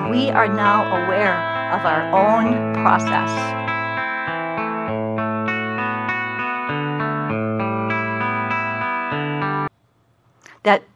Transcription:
X:1
M:4/4
L:1/8
Q:1/4=99
K:Ador
V:1 name="Clean electric guitar"
A,, A, E C E C E, A, | A,, A, E C E C E, A, | A,, A, F B, F B, D, A, | A,, G, E B, E B, D, G, |]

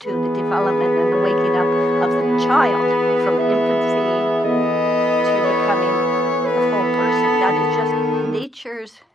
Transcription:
X:1
M:4/4
L:1/16
Q:1/4=59
K:E
V:1 name="Soprano saxophone"
B4 c4 B4 e4 | d4 c4 B2 A4- A z |]
V:2 name="Clarinet"
G8 G4 G4 | A8 A6- A z |]
V:3 name="Tenor saxophone"
B,8 B,4 B,4 | B,8 B,6- B, z |]
V:4 name="Baritone saxophone" clef=bass
E,16 | E,8- E,3 z D,4 |]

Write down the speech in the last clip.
to the development and the waking up of the child from infancy to becoming a full person. That is just nature's